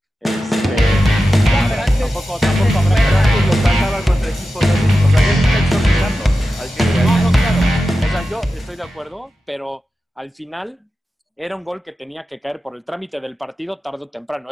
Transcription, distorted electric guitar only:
0.78 0.91 G2 medium
0.93 1.06 G2 medium
1.06 1.18 G#2 loud
1.18 1.40 G2 medium
1.47 1.59 A#2 loud
2.43 2.54 G2 medium
2.56 2.68 G2 medium
2.70 2.91 G2 medium
2.97 3.09 G2 loud
3.11 3.24 G2 medium
3.25 3.37 G#2 medium
3.40 3.60 G2 medium
3.67 3.79 A#2 medium
4.61 4.74 G2 medium
4.76 4.89 G2 medium
4.90 5.11 G2 medium
5.18 5.29 F2 medium
5.31 5.44 F2 medium
5.45 5.57 F2 loud
5.58 5.79 F2 medium
5.86 5.98 G2 loud
6.81 6.94 F2 medium
6.95 7.07 F2 medium
7.08 7.29 F2 medium
7.35 7.47 F2 medium
7.49 7.61 F2 medium
7.62 7.75 F2 loud
7.76 7.97 F2 medium
8.03 8.15 G2 loud
8.83 9.24 F2 medium
9.24 9.37 D#3 medium
9.37 9.51 A#2 loud

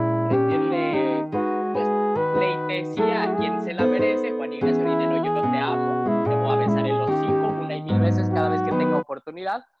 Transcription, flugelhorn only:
0.00 0.34 E4 medium
0.33 0.74 G4 medium
0.73 0.95 F4 medium
0.93 1.23 D#4 medium
1.34 1.76 F#4 medium
1.75 2.18 G#4 medium
2.16 2.71 B4 medium
2.99 3.17 A4 medium
3.20 3.28 G#4 medium
3.26 3.35 F#4 medium
3.33 3.59 G#4 medium
4.85 5.25 E4 medium
5.24 5.64 G#4 loud
5.67 6.09 F#4 medium
6.08 6.28 E4 medium
6.27 6.46 G#4 medium
6.48 6.69 G#4 medium
6.68 6.87 E4 medium
6.88 7.11 G#4 medium
7.09 7.70 G4 medium
8.31 8.73 F#4 medium
8.72 9.03 B4 loud

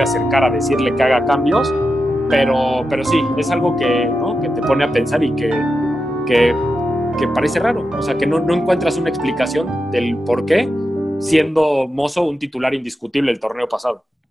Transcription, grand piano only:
0.00 1.49 A#1 medium
0.00 0.69 A#4 medium
0.00 0.72 A#5 medium
0.20 0.63 F2 soft
0.47 0.90 D3 soft
0.72 1.16 A#3 soft
0.72 1.49 D5 medium
0.72 1.52 D6 medium
1.01 1.42 A4 soft
1.26 1.52 D3 soft
1.52 3.02 D#2 medium
1.52 2.26 D#5 medium
1.52 2.30 D#6 medium
1.80 2.21 A#2 soft
2.06 2.46 D#3 soft
2.30 2.71 A#3 soft
2.30 3.03 G5 medium
2.30 3.06 G6 medium
2.57 2.97 G4 soft
2.81 3.06 D#3 soft
3.05 4.58 A1 medium
3.05 3.80 C5 medium
3.05 3.83 C6 medium
3.31 3.73 A2 soft
3.58 4.00 D#3 soft
3.83 4.26 C4 soft
3.83 4.58 D5 medium
3.83 4.62 D6 medium
4.11 4.52 G4 soft
4.37 4.63 D#3 soft
4.62 6.31 D2 medium
4.62 5.48 D#5 medium
4.62 5.51 D#6 medium
4.92 5.40 A2 soft
5.23 5.69 D3 soft
5.51 5.97 C4 soft
5.51 6.31 A5 medium
5.51 6.35 A6 medium
5.82 6.25 F#4 soft
6.09 6.35 D3 soft
6.34 7.89 D#2 medium
6.34 7.11 A#4 medium
6.34 7.14 A#5 medium
6.62 7.04 A#2 soft
6.89 7.30 G3 soft
7.13 7.55 A#3 soft
7.13 7.89 C5 soft
7.13 7.92 C6 medium
7.41 7.82 G4 soft
7.66 7.92 G3 soft
7.92 8.74 D2 soft
7.92 9.17 D5 medium
7.92 9.20 D6 medium
8.21 8.65 G3 soft
8.48 8.73 A#3 soft
8.48 8.73 G4 soft
8.77 9.65 D2 soft
9.05 9.55 F#3 soft
9.19 9.64 A4 soft
9.19 9.67 A5 medium
9.36 9.64 C4 soft
9.36 9.64 D4 soft
9.67 11.50 G2 soft
9.67 11.50 G4 soft
9.67 11.50 G5 medium
10.00 10.51 D3 soft
10.32 10.83 G3 soft
10.65 11.15 A#3 soft
10.96 11.46 D4 soft
11.27 11.50 G3 soft

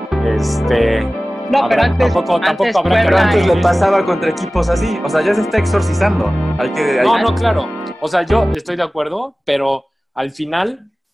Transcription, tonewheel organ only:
0.11 1.06 G3 medium
0.11 1.06 A3 medium
0.11 1.06 C4 medium
0.11 1.06 D4 medium
0.11 1.07 E4 loud
1.12 1.92 G3 loud
1.12 1.92 A3 medium
1.12 1.92 C4 medium
1.12 1.92 D4 medium
1.12 1.93 E4 loud
1.99 2.45 G3 medium
1.99 2.46 A3 medium
1.99 2.46 C4 medium
1.99 2.46 D4 medium
1.99 2.46 E4 loud
2.84 3.15 G3 medium
2.84 3.16 A#3 medium
2.84 3.16 C4 medium
2.84 3.16 D#4 medium
2.84 3.16 F4 loud
3.17 3.81 G3 loud
3.17 3.81 A#3 medium
3.17 3.81 C4 medium
3.17 3.81 D#4 medium
3.17 3.81 F4 loud
3.83 4.48 G3 loud
3.83 4.48 A#3 medium
3.83 4.48 C4 medium
3.83 4.49 D#4 medium
3.83 4.49 F4 loud
4.72 5.50 G3 medium
4.72 5.50 A#3 medium
4.72 5.50 C4 medium
4.72 5.51 D#4 medium
4.72 5.51 F4 loud
5.56 6.51 G3 medium
5.56 6.52 A#3 medium
5.56 6.52 C4 medium
5.56 6.52 D#4 medium
5.56 6.52 F4 loud
6.58 7.38 G3 medium
6.58 7.38 A#3 medium
6.58 7.38 C4 medium
6.58 7.38 D#4 medium
6.58 7.38 F4 loud
7.45 7.91 G3 loud
7.45 7.91 A#3 medium
7.45 7.92 C4 medium
7.45 7.92 D#4 medium
7.45 7.92 F4 loud
8.29 8.55 G3 loud
8.29 8.55 A3 medium
8.29 8.55 C4 medium
8.29 8.55 D4 medium
8.29 8.55 E4 loud

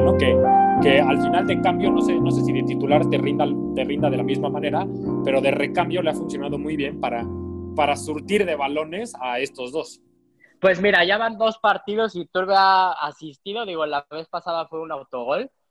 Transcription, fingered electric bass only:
0.00 0.42 F1 loud
0.42 0.73 A1 medium
0.77 1.44 A#1 loud
1.49 1.80 A#1 medium
1.85 muted fingered electric bass stroke medium
2.20 2.86 C2 medium
2.92 3.63 C2 medium
3.63 3.94 D2 medium
3.98 4.65 C2 medium
4.70 5.01 B1 medium
5.05 5.72 C2 medium
5.77 6.08 C2 medium
6.13 muted fingered electric bass stroke soft
6.49 7.15 D2 medium
7.20 7.87 F1 medium
7.91 8.27 G1 medium
8.27 8.93 F1 medium
8.98 9.29 A1 medium
9.34 10.01 A#1 medium
10.05 10.37 A#1 medium
10.76 11.43 C2 medium

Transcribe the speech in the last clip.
¿no? Que, que al final de cambio, no sé, no sé si de titular te rinda, te rinda de la misma manera, pero de recambio le ha funcionado muy bien para, para surtir de balones a estos dos. Pues mira, ya van dos partidos y Turbe ha asistido. Digo, la vez pasada fue un autogol